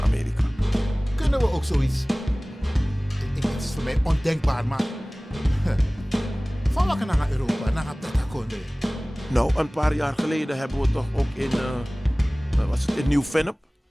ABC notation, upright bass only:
X:1
M:4/4
L:1/16
Q:"Swing 16ths" 1/4=89
K:Cmix
V:1 name="Upright bass" clef=bass
A,,,3 G,,,4- G,,, D,,2 C,,2 z3 D,, | G,,,3 F,,,4- F,,, z2 A,,,2 z3 D,, | G,,,3 G,,,4- G,,, G,,2 G,,,2 z A,,, D,,2 | G,,,3 F,,,4- F,,, z2 A,,,2 z3 E,,, |
A,,,3 G,,,4- G,,, D,,2 C,,2 z3 D,, |]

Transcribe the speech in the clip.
Amerika. Kunnen we ook zoiets. Ik, het is voor mij ondenkbaar, maar. Van welke naar Europa, naar Tata Kondre? Nou, een paar jaar geleden hebben we toch ook in, eh, was het in Nieuw-Vennep,